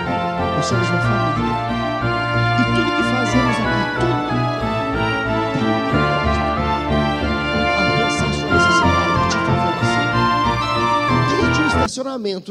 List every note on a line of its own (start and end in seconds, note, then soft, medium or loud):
0.00 0.65 A3 medium
0.00 0.66 C4 medium
0.00 0.67 F4 medium
0.06 0.14 F1 medium
0.06 0.14 F2 medium
0.06 0.36 F2 medium
0.06 0.21 A4 medium
0.06 0.39 A4 medium
0.06 0.39 F5 medium
0.06 0.38 A5 loud
0.22 0.39 F4 medium
0.38 0.46 F1 medium
0.38 0.68 F2 medium
0.38 0.47 F2 medium
0.38 0.71 G4 medium
0.38 0.55 A4 medium
0.38 0.71 E5 medium
0.38 0.71 G5 loud
0.55 0.70 F4 medium
0.66 3.25 A#3 medium
0.66 3.26 D4 medium
0.66 3.27 F4 medium
0.71 0.79 A#1 medium
0.71 1.00 A#2 medium
0.71 0.79 A#2 medium
0.71 0.86 F4 medium
0.71 1.06 F4 loud
0.71 1.03 D5 loud
0.71 1.03 F5 loud
0.87 1.04 D4 medium
1.03 1.11 A#1 medium
1.03 1.33 A#2 medium
1.03 1.12 A#2 medium
1.03 1.20 F4 medium
1.03 1.38 G4 medium
1.03 1.37 E5 medium
1.03 1.36 G5 loud
1.20 1.36 D4 medium
1.36 1.44 A#1 medium
1.36 1.44 A#2 medium
1.36 1.66 A#2 medium
1.36 1.52 F4 medium
1.36 1.68 A4 medium
1.36 1.68 F5 medium
1.36 1.69 A5 loud
1.53 1.69 D4 medium
1.69 1.77 A#1 medium
1.69 1.77 A#2 medium
1.69 1.99 A#2 medium
1.69 1.85 F4 medium
1.69 2.03 G4 medium
1.69 2.01 E5 loud
1.69 2.01 G5 loud
1.85 2.02 D4 medium
2.01 2.09 A#1 medium
2.01 2.09 A#2 medium
2.01 2.31 A#2 medium
2.01 3.31 F4 loud
2.01 2.17 F4 medium
2.01 3.29 D5 loud
2.01 3.29 F5 loud
2.18 2.34 D4 medium
2.33 2.41 A#1 medium
2.33 2.63 A#2 medium
2.33 2.42 A#2 medium
2.33 2.51 F4 medium
2.51 2.67 D4 medium
2.66 2.74 A#1 medium
2.66 2.75 A#2 medium
2.66 2.96 A#2 medium
2.66 2.82 F4 medium
2.83 2.99 D4 medium
2.99 3.07 A#1 medium
2.99 3.07 A#2 medium
2.99 3.29 A#2 medium
2.99 3.16 F4 medium
3.16 3.32 D4 medium
3.27 4.56 G#3 medium
3.27 4.56 D4 medium
3.27 4.57 E4 medium
3.31 3.39 B1 medium
3.31 3.61 B2 medium
3.31 3.40 B2 medium
3.31 3.47 E4 medium
3.31 3.50 D5 loud
3.31 3.48 B5 loud
3.31 3.48 D6 loud
3.48 3.65 D4 medium
3.48 3.64 C#5 loud
3.48 3.64 A5 loud
3.48 3.64 C#6 loud
3.64 3.72 B1 medium
3.64 3.93 B2 medium
3.64 3.73 B2 medium
3.64 3.81 E4 medium
3.64 3.98 B4 loud
3.64 3.96 G#5 medium
3.64 3.96 B5 loud
3.81 3.97 D4 medium
3.96 4.05 B1 medium
3.96 4.26 B2 medium
3.96 4.05 B2 medium
3.96 4.12 E4 medium
3.96 4.31 A4 loud
3.96 4.29 F#5 medium
3.96 4.30 A5 loud
4.13 4.29 D4 medium
4.29 4.37 B1 medium
4.29 4.59 B2 medium
4.29 4.38 B2 medium
4.29 4.46 E4 medium
4.29 4.61 G#4 medium
4.29 4.60 E5 medium
4.29 4.62 G#5 loud
4.46 4.62 D4 medium
4.57 5.85 A3 medium
4.57 5.86 C#4 medium
4.57 5.87 G4 medium
4.61 4.70 A1 medium
4.61 4.91 A2 medium
4.61 4.70 A2 medium
4.61 4.77 E4 medium
4.61 4.96 A4 loud
4.61 4.94 E5 loud
4.61 4.94 A5 loud
4.79 4.95 C#4 medium
4.94 5.02 A1 medium
4.94 5.24 A2 medium
4.94 5.03 A2 medium
4.94 5.11 E4 medium
4.94 5.27 A#4 loud
4.94 5.26 G5 medium
4.94 5.26 A#5 loud
5.11 5.27 C#4 medium
5.26 5.35 A1 medium
5.26 5.56 A2 medium
5.26 5.35 A2 medium
5.26 5.42 E4 medium
5.26 5.59 A4 medium
5.26 5.57 E5 loud
5.26 5.59 A5 loud
5.43 5.60 C#4 medium
5.59 5.67 A1 medium
5.59 5.88 A2 medium
5.59 5.67 A2 medium
5.59 5.76 E4 medium
5.59 5.95 G4 loud
5.59 5.91 E5 loud
5.59 5.92 G5 loud
5.76 5.92 C#4 medium
5.87 8.44 A3 medium
5.87 8.45 D4 medium
5.87 8.46 F4 medium
5.87 6.23 D5 loud
5.91 6.21 D2 medium
5.91 6.00 D2 medium
5.91 6.00 D2 loud
5.91 6.07 F4 medium
5.91 6.25 F4 loud
5.91 6.24 F5 loud
6.09 6.25 D4 medium
6.24 6.32 D2 medium
6.24 6.53 D2 medium
6.24 6.32 D2 medium
6.24 6.41 F4 medium
6.24 6.59 G4 loud
6.24 6.56 E5 loud
6.24 6.57 G5 loud
6.41 6.57 D4 medium
6.56 6.86 D2 medium
6.56 6.65 D2 medium
6.56 6.72 F4 medium
6.56 6.88 A4 loud
6.56 6.89 F5 loud
6.56 6.88 A5 loud
6.74 6.90 D4 medium
6.89 6.97 D2 medium
6.89 7.18 D2 medium
6.89 6.97 D2 medium
6.89 7.05 F4 medium
6.89 7.21 G4 medium
6.89 7.21 E5 loud
6.89 7.21 G5 loud
7.06 7.22 D4 medium
7.21 7.29 D2 medium
7.21 7.51 D2 medium
7.21 7.30 D2 medium
7.21 7.37 F4 medium
7.21 8.21 F4 loud
7.21 8.51 D5 loud
7.21 8.51 F5 loud
7.37 7.54 D4 medium
7.54 7.83 D2 medium
7.54 7.62 D2 medium
7.54 7.62 D2 loud
7.54 7.70 F4 medium
7.71 7.87 D4 medium
7.86 8.15 D2 medium
7.86 7.94 D2 medium
7.86 7.95 D2 medium
7.86 8.01 F4 medium
8.03 8.19 D4 medium
8.19 8.27 D2 loud
8.19 8.48 D2 medium
8.19 8.27 D2 medium
8.19 8.35 F4 medium
8.35 8.51 D4 medium
8.47 9.74 A3 medium
8.47 9.75 E4 medium
8.47 9.76 F4 medium
8.47 8.85 F5 loud
8.51 8.59 F1 loud
8.51 8.59 F2 loud
8.51 8.80 F2 medium
8.51 8.66 F4 medium
8.51 8.83 C6 loud
8.51 8.83 F6 loud
8.67 8.83 E4 medium
8.83 8.92 F1 medium
8.83 9.12 F2 medium
8.83 8.91 F2 medium
8.83 9.00 F4 medium
8.83 9.17 D5 loud
8.83 9.16 A#5 loud
8.83 9.15 D6 loud
9.00 9.16 E4 medium
9.15 9.24 F1 medium
9.15 9.23 F2 medium
9.15 9.45 F2 medium
9.15 9.31 F4 medium
9.15 9.33 C5 loud
9.15 9.32 A5 medium
9.15 9.32 C6 loud
9.31 9.48 E4 medium
9.31 9.49 A#4 loud
9.31 9.48 G5 medium
9.31 9.48 A#5 loud
9.48 9.56 F1 loud
9.48 9.56 F2 medium
9.48 9.77 F2 medium
9.48 9.64 F4 medium
9.48 9.80 A4 loud
9.48 9.80 F5 loud
9.48 9.80 A5 loud
9.64 9.80 E4 medium
9.76 11.03 A#3 medium
9.76 11.04 D4 medium
9.76 11.05 F4 medium
9.80 9.89 A#1 medium
9.80 9.88 A#2 medium
9.80 10.09 A#2 medium
9.80 9.95 F4 medium
9.80 10.12 A#4 loud
9.80 10.12 F5 loud
9.80 10.12 A#5 loud
9.97 10.13 D4 medium
10.12 10.21 A#1 medium
10.12 10.20 A#2 medium
10.12 10.42 A#2 medium
10.12 10.29 F4 medium
10.12 10.44 C5 loud
10.12 10.44 A5 loud
10.12 10.44 C6 loud
10.29 10.45 D4 medium
10.44 10.53 A#1 medium
10.44 10.52 A#2 loud
10.44 10.74 A#2 medium
10.44 10.60 F4 medium
10.44 10.61 D5 loud
10.44 10.51 A#5 loud
10.44 10.61 D6 loud
10.60 10.77 D4 medium
10.60 10.78 E5 loud
10.60 10.76 C6 loud
10.60 10.77 E6 loud
10.76 10.85 A#1 medium
10.76 10.85 A#2 medium
10.76 11.06 A#2 medium
10.76 10.93 F4 medium
10.76 11.10 D5 loud
10.76 11.09 A#5 loud
10.76 11.09 D6 loud
10.93 11.09 D4 medium
11.06 11.17 E1 medium
11.06 11.17 E2 medium
11.06 11.86 D4 medium
11.06 11.86 E4 medium
11.06 11.24 E4 medium
11.06 11.86 G4 medium
11.06 11.41 C5 loud
11.06 11.40 A5 loud
11.06 11.42 C6 loud
11.10 11.39 E2 medium
11.25 11.41 D4 medium
11.40 11.49 E1 medium
11.40 11.49 E2 medium
11.40 11.71 E2 medium
11.40 11.58 E4 medium
11.40 11.73 A#4 loud
11.40 11.73 G5 loud
11.40 11.73 A#5 loud
11.58 11.74 D4 medium
11.73 11.82 E1 medium
11.73 11.81 E2 medium
11.73 11.86 E2 medium
11.73 11.86 E4 medium
11.73 11.86 A4 loud
11.73 11.86 F5 loud
11.73 11.86 A5 loud